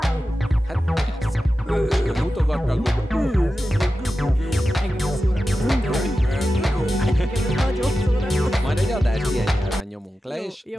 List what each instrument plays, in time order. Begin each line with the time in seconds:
Already playing: ambient pad C#4 B4 G#5
0.03 acid bass E3, kick, clap
0.17 acid bass C#3
0.27 sub bass A1
0.41 acid bass A2
0.51 acid bass A2, kick
0.74 sub bass E2, acid bass A2
0.88 acid bass E3
0.98 acid bass C#3, kick, clap
1.22 sub bass A1, acid bass A2
1.35 acid bass A2
1.45 kick
1.59 acid bass A2
1.69 sub bass A1, acid bass E3
1.82 acid bass C#3
1.92 kick, clap
2.06 acid bass A2
2.16 sub bass A1, acid bass A2, clap
2.40 acid bass A2, kick
2.53 acid bass E3
2.63 sub bass A1, acid bass A2
2.77 acid bass C#4
2.87 acid bass A2, kick, clap
3.00 acid bass G#2
3.10 sub bass A1, acid bass A3
3.24 acid bass A2
3.34 acid bass D3, string machine G3 F#4 A4 B4, ambient pad F#4, kick
3.47 acid bass B2
3.58 sub bass G1, open hi-hat
3.71 acid bass G2, mid tom
3.81 acid bass G2, kick, clap
4.05 sub bass G1, acid bass G2, open hi-hat
4.18 acid bass D3
4.23 ambient pad A5
4.29 acid bass B2, kick
4.52 sub bass D2, acid bass G2, open hi-hat
4.66 acid bass G2
4.76 kick, clap
4.89 acid bass G2, mid tom
4.99 sub bass G1, acid bass D3, open hi-hat
5.13 acid bass B2
5.23 kick
5.37 acid bass G2
5.47 sub bass G1, acid bass G2, open hi-hat
5.60 mid tom
5.70 acid bass G2, kick, clap
5.84 acid bass D3
5.94 sub bass G1, acid bass B2, clap, open hi-hat
6.18 acid bass G2, kick
6.31 acid bass G2
6.41 sub bass D2, open hi-hat
6.55 acid bass G2
6.65 acid bass D3, kick, clap
6.78 acid bass B2, mid tom
6.88 sub bass G1, open hi-hat
7.02 acid bass G2, mid tom
7.12 acid bass G2, kick
7.36 sub bass G1, acid bass G2, open hi-hat
7.49 acid bass D3, mid tom
7.59 acid bass B2, kick, clap
7.83 sub bass G1, acid bass G2, open hi-hat
7.96 acid bass G2
8.07 kick
8.20 acid bass G2
8.30 sub bass D2, acid bass D3, open hi-hat
8.44 acid bass B2
8.54 kick, clap
8.67 acid bass G2, mid tom
8.77 sub bass G1, acid bass G2, open hi-hat
9.01 acid bass G2, kick
9.14 acid bass D3
9.25 sub bass G1, acid bass B2, open hi-hat
9.38 mid tom
9.48 acid bass G2, kick, clap
9.62 acid bass G2
9.72 sub bass G1, clap, open hi-hat